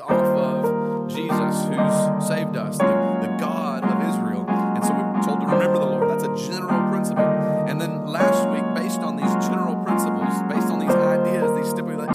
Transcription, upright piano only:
0.11 C5
0.63 A#4
1.78 D#5
2.80 C#5
5.52 C5
6.01 A#4
7.19 D#5
8.20 C#5
10.89 C5
11.42 A#4

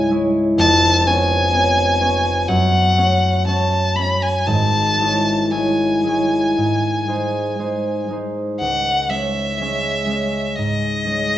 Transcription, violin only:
0.59 A5
1.07 G#5
2.48 F#5
3.47 A5
3.96 B5
4.22 G#5
4.47 A5
5.52 G#5
8.60 F#5
9.10 E5
10.56 D#5

